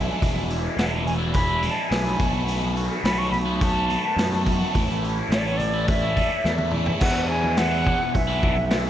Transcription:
0.04 overdriven electric guitar E3 G#3 D4 E4
0.08 high conga
0.18 overdriven electric guitar E2 B2 E3 G#3 D4 E4
0.22 picked electric bass E1, kick, open hi-hat
0.34 overdriven electric guitar E3 G#3 D4 E4, high conga
0.48 overdriven electric guitar E3 G#3 D4 E4, open hi-hat
0.77 picked electric bass E1, overdriven electric guitar E2 B2 E3 G#3 D4 E4, flute F#5, snare, open hi-hat
1.05 flute G#5, muted overdriven electric guitar stroke, open hi-hat, low conga
1.18 overdriven electric guitar E3 G#3 D4 E4
1.33 flute B5, kick, open hi-hat
1.48 overdriven electric guitar E3 G#3 D4 E4
1.61 overdriven electric guitar E3 G#3 D4 E4, open hi-hat, high conga
1.70 flute A5
1.88 picked electric bass B1, overdriven electric guitar E2 B2 E3 G#3 D4 E4, flute G#5, snare, open hi-hat
2.03 overdriven electric guitar E3 G#3 D4 E4, snare, high conga
2.17 picked electric bass B1, overdriven electric guitar B2 D#3 A3 B3 F#4, kick, open hi-hat, low conga
2.32 overdriven electric guitar A3 B3 F#4, high conga
2.44 overdriven electric guitar B2 D#3 A3 B3 F#4, open hi-hat
2.60 overdriven electric guitar A3 B3 F#4, high conga
2.74 overdriven electric guitar D#3 A3 B3 F#4, open hi-hat
3.03 picked electric bass B1, overdriven electric guitar B2 D#3 A3 B3 F#4, flute B5, snare, open hi-hat
3.18 flute C#6
3.31 flute B5, muted overdriven electric guitar stroke, open hi-hat, low conga
3.46 overdriven electric guitar A3 B3 F#4
3.60 flute A5, kick, open hi-hat
3.73 overdriven electric guitar A3 B3 F#4
3.87 overdriven electric guitar D#3 A3 B3 F#4, open hi-hat, high conga
4.14 picked electric bass F#2, overdriven electric guitar B2 D#3 A3 B3 F#4, open hi-hat
4.19 snare
4.30 overdriven electric guitar A3 B3 F#4, snare, high conga
4.43 overdriven electric guitar D#3 A3 B3 F#4, kick, open hi-hat, low conga
4.58 overdriven electric guitar A3 B3 F#4, high conga
4.73 picked electric bass A1, overdriven electric guitar A2 E3 A3 C#4 E4, kick, open hi-hat
4.87 overdriven electric guitar A3 C#4 E4, snare, high conga
5.03 overdriven electric guitar E3 A3 C#4 E4, open hi-hat
5.29 picked electric bass A1, overdriven electric guitar A2 E3 A3 C#4 E4, snare, open hi-hat
5.33 flute C#5
5.39 flute D5
5.45 flute C#5
5.57 flute D5, muted overdriven electric guitar stroke, open hi-hat, low conga
5.74 overdriven electric guitar A3 C#4 E4
5.88 flute E5, kick, open hi-hat
6.02 overdriven electric guitar A3 C#4 E4
6.16 overdriven electric guitar E3 A3 C#4 E4, kick, open hi-hat, high conga
6.43 picked electric bass E2, overdriven electric guitar A2 E3 A3 C#4 E4, snare, high conga
6.58 overdriven electric guitar A3 C#4 E4, high tom, high conga
6.71 overdriven electric guitar E3 A3 C#4 E4, mid tom, low conga
6.86 overdriven electric guitar C#4 E4, floor tom, low conga
6.91 overdriven electric guitar A3
7.00 picked electric bass E2, overdriven electric guitar E2 B2 E3 G#3 D4 E4, flute F#5, kick, crash
7.30 overdriven electric guitar E3 G#3 D4 E4, flute G#5
7.44 high conga
7.57 overdriven electric guitar E2 B2 E3 G#3 D4 E4, flute F#5, snare, open hi-hat
7.84 overdriven electric guitar E3 G#3 D4 E4, kick, low conga
7.99 muted overdriven electric guitar stroke
8.14 picked electric bass B1, flute E5, kick, open hi-hat
8.28 overdriven electric guitar E3 G#3 D4 E4
8.42 overdriven electric guitar E3 G#3 D4 E4, kick
8.56 muted overdriven electric guitar stroke, high conga
8.70 overdriven electric guitar E2 B2 E3 G#3 D4 E4, snare, open hi-hat

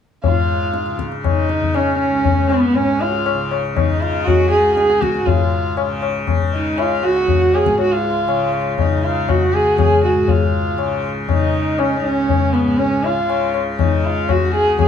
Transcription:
0.24 tanpura G#2, sarangi F4, tabla tin, tabla ge
0.35 harmonium F4
0.74 tabla te
0.86 tanpura C#3, tabla te
0.99 tabla ke
1.12 tabla te
1.24 sarangi D#4, tabla na, tabla ge
1.37 harmonium D#4
1.49 tanpura C#3, tabla te
1.62 tabla ge
1.74 sarangi C#4, tabla na
1.87 harmonium C#4
1.99 sarangi C#4
2.10 tanpura C#2, harmonium C#4
2.25 tabla tin, tabla ge
2.49 sarangi B3, tabla na
2.63 harmonium B3
2.71 tanpura G#2, sarangi C#4, tabla tin
2.89 harmonium C#4
3.01 sarangi F4, tabla na
3.07 harmonium F#4
3.14 harmonium F4
3.26 tabla na
3.34 tanpura C#3
3.51 tabla na
3.76 sarangi D#4, tabla na, tabla ge
3.89 harmonium D#4
3.97 tanpura C#3
4.01 sarangi F4, tabla te
4.25 sarangi F#4, tabla na, tabla ge
4.39 harmonium F#4
4.51 sarangi G#4, tabla te
4.58 tanpura C#2
4.76 sarangi G#4, tabla te
4.89 harmonium G#4, tabla te
5.01 sarangi F#4, tabla ke
5.15 tanpura G#2, tabla te
5.26 sarangi F4, tabla tin, tabla ge
5.40 harmonium F4
5.77 tanpura C#3, tabla na
6.02 tabla na
6.27 tabla na, tabla ge
6.41 tanpura C#3
6.54 sarangi D#4
6.65 harmonium D#4
6.78 sarangi F4, tabla na
6.90 harmonium F4
7.03 tanpura C#2, sarangi F#4, tabla na
7.16 harmonium F#4
7.28 tabla tin, tabla ge
7.54 sarangi G#4, tabla na
7.66 tanpura G#2, tabla ke
7.79 sarangi F#4, tabla tin
7.92 sarangi F4, harmonium F#4
8.04 harmonium F4
8.28 tanpura C#3, tabla na
8.53 tabla na
8.78 sarangi D#4, tabla na, tabla ge
8.89 tanpura C#3, harmonium D#4
8.99 harmonium F4
9.04 harmonium D#4, sarangi F4
9.29 sarangi F#4, tabla na, tabla ge
9.40 harmonium F#4
9.51 tanpura C#2, sarangi G#4, tabla te
9.78 sarangi G#4, tabla na, tabla ge
9.91 harmonium G#4
10.04 sarangi F#4, tabla te
10.12 tanpura G#2
10.28 sarangi F4, tabla tin, tabla ge
10.40 harmonium F4
10.74 tanpura C#3
10.78 tabla na
11.29 sarangi D#4, tabla na, tabla ge
11.36 tanpura C#3
11.41 harmonium D#4
11.79 sarangi C#4, tabla na
11.92 harmonium C#4
11.99 tanpura C#2, sarangi D#4
12.04 sarangi C#4
12.16 harmonium C#4
12.29 tabla tin, tabla ge
12.53 sarangi B3, tabla na
12.60 tanpura G#2
12.78 sarangi C#4, tabla tin
12.93 harmonium C#4
13.04 sarangi F4, tabla na
13.17 harmonium F4
13.21 tanpura C#3
13.30 tabla na
13.54 tabla na
13.79 sarangi D#4, tabla na, tabla ge
13.84 tanpura C#3
13.93 harmonium D#4
14.05 sarangi F4
14.17 harmonium F4
14.29 sarangi F#4, tabla na, tabla ge
14.43 tanpura C#2, harmonium F#4
14.54 sarangi G#4, tabla te
14.79 sarangi G#4, tabla na, tabla ge

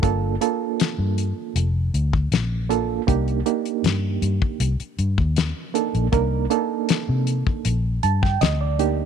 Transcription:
0.03 fingered electric bass G1, reed electric piano A#3 D4 F4 A4, kick, closed hi-hat
0.41 reed electric piano A#3 D4 F4 A4, closed hi-hat
0.80 snare, closed hi-hat
0.98 fingered electric bass G2
1.18 closed hi-hat
1.55 fingered electric bass F1, closed hi-hat
1.94 fingered electric bass D2, closed hi-hat
2.13 kick
2.32 fingered electric bass A#1, snare, closed hi-hat
2.69 reed electric piano A#3 D4 F4 A4, closed hi-hat
3.07 fingered electric bass C2, reed electric piano A#3 D4 D#4 G4, kick, closed hi-hat
3.28 closed hi-hat
3.46 reed electric piano A#3 D4 D#4 G4, closed hi-hat
3.66 closed hi-hat
3.84 fingered electric bass G2, snare, closed hi-hat
4.22 fingered electric bass G2, closed hi-hat
4.42 kick
4.60 fingered electric bass C2, closed hi-hat
4.80 muted fingered electric bass stroke, closed hi-hat
4.99 fingered electric bass G2, closed hi-hat
5.18 fingered electric bass D#2, kick
5.36 snare, closed hi-hat
5.74 reed electric piano A#3 D4 D#4 A4, closed hi-hat
5.95 fingered electric bass A#1, closed hi-hat
6.12 fingered electric bass C2, reed electric piano A#3 D4 D#4 A#4, kick, closed hi-hat
6.50 reed electric piano A#3 D4 D#4 A4, closed hi-hat
6.89 snare, closed hi-hat
7.09 fingered electric bass C3
7.27 closed hi-hat
7.47 kick
7.65 fingered electric bass A#1, closed hi-hat
8.03 fingered electric bass G2, reed electric piano A5, closed hi-hat
8.23 reed electric piano G5, kick, snare
8.41 fingered electric bass D2, reed electric piano D#5, snare, closed hi-hat
8.61 reed electric piano D5
8.79 reed electric piano A#3 D4 D#4 G4, closed hi-hat

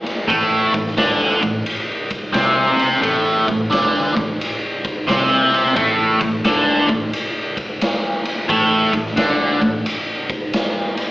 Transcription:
0.06 ride
0.28 picked electric bass A1, overdriven electric guitar A2 A3, kick, ride
0.74 picked electric bass A1, overdriven electric guitar A2, kick, ride
0.87 snare
0.97 picked electric bass D2, overdriven electric guitar D3 D4, snare, ride
1.42 picked electric bass A1, overdriven electric guitar A2, kick, ride
1.66 ride
2.10 kick, ride
2.33 picked electric bass C2, overdriven electric guitar C3 C4, snare, ride
2.79 ride
3.02 picked electric bass A1, overdriven electric guitar A2 A3, kick, ride
3.47 picked electric bass A1, overdriven electric guitar A2, kick, ride
3.70 picked electric bass D2, overdriven electric guitar D3 D4, snare, ride
4.14 picked electric bass A1, overdriven electric guitar A2, kick, snare, ride
4.41 ride
4.85 kick, ride
5.07 picked electric bass C2, overdriven electric guitar C3 C4, snare, ride
5.54 ride
5.76 picked electric bass A1, overdriven electric guitar A2 A3, kick, ride
6.20 picked electric bass A1, overdriven electric guitar A2, kick, ride
6.45 picked electric bass D2, overdriven electric guitar D3 D4, snare, ride
6.89 picked electric bass A1, overdriven electric guitar A2, kick, ride
7.13 ride
7.57 kick, ride
7.81 snare, ride
8.25 ride
8.48 picked electric bass A1, overdriven electric guitar A2 A3, kick, ride
8.93 picked electric bass A1, overdriven electric guitar A2, kick, ride
9.06 snare
9.16 picked electric bass D2, overdriven electric guitar D3 D4, snare, ride
9.62 picked electric bass A1, overdriven electric guitar A2, kick, ride
9.86 ride
10.30 kick, ride
10.53 snare, ride
10.97 ride

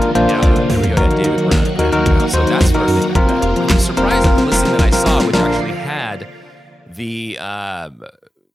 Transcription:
Already playing: string machine D3 F3 A#3 F4
0.02 synth arpeggio sound F3, closed hi-hat
0.15 analog synth bass A#1, tine electric piano A#3 D4 F4 C5, synth arpeggio sound A#3, closed hi-hat
0.29 synth arpeggio sound D5, closed hi-hat
0.42 analog synth bass C2, synth arpeggio sound D5, kick, closed hi-hat, high tom
0.56 closed hi-hat, mid tom
0.70 analog synth bass D2, synth arpeggio sound D3, mid tom, open hi-hat
0.83 synth arpeggio sound A#3, closed hi-hat, floor tom
0.97 analog synth bass D#2, synth arpeggio sound D#3, string machine D#3 F#3 A#3 F#4, tine electric piano D#4 F#4 A#4, kick, closed hi-hat
1.11 synth arpeggio sound A#3, closed hi-hat
1.24 analog synth bass D#2, synth arpeggio sound D#4, closed hi-hat
1.38 synth arpeggio sound D#3, closed hi-hat
1.51 analog synth bass D#2, synth arpeggio sound D#3, kick, snare, closed hi-hat
1.65 synth arpeggio sound D#3, closed hi-hat
1.79 analog synth bass D#2, synth arpeggio sound A#3, tine electric piano D#4 F#4 A#4, closed hi-hat
1.92 analog synth bass D#2, tine electric piano D#4 F#4 A#4, closed hi-hat
2.06 analog synth bass D#2, synth arpeggio sound D#3, kick, closed hi-hat
2.20 synth arpeggio sound A#3, closed hi-hat
2.33 analog synth bass D#2, synth arpeggio sound D#4, tine electric piano D#4 F#4 C5, closed hi-hat
2.47 synth arpeggio sound D#3, closed hi-hat
2.61 analog synth bass F2, synth arpeggio sound D#3, kick, snare, closed hi-hat
2.74 synth arpeggio sound D#3, tine electric piano D#4 F#4 A#4, closed hi-hat
2.88 analog synth bass F#2, synth arpeggio sound F#3, open hi-hat
3.02 closed hi-hat
3.15 analog synth bass F1, string machine C3 F3 F4, synth arpeggio sound F3, tine electric piano C4 F4 A#4, kick, closed hi-hat
3.29 synth arpeggio sound C4, closed hi-hat
3.42 analog synth bass F1, synth arpeggio sound F4, closed hi-hat
3.56 synth arpeggio sound F3, closed hi-hat
3.70 analog synth bass F1, synth arpeggio sound F3, kick, snare, clap, closed hi-hat
3.83 synth arpeggio sound F3, closed hi-hat
3.97 analog synth bass F1, synth arpeggio sound C4, tine electric piano C4 F4 A#4, closed hi-hat
4.11 analog synth bass F1, tine electric piano C4 F4 A#4, closed hi-hat
4.24 analog synth bass F1, synth arpeggio sound F3, kick, snare, closed hi-hat
4.38 synth arpeggio sound C4, snare, closed hi-hat
4.52 analog synth bass F1, tine electric piano C4 F4 A#4, synth arpeggio sound F4, snare, closed hi-hat
4.65 synth arpeggio sound F3, snare, closed hi-hat
4.79 analog synth bass G1, synth arpeggio sound F3, kick, snare, closed hi-hat
4.92 synth arpeggio sound F3, tine electric piano C4 F4 A#4, snare, closed hi-hat
5.06 analog synth bass G#1, synth arpeggio sound A#3, snare, open hi-hat
5.20 snare, closed hi-hat
5.33 analog synth bass A#1, string machine D3 F3 A#3 F4, synth arpeggio sound F3 A#3 D4 F4, tine electric piano D4 F4 A#4, snare

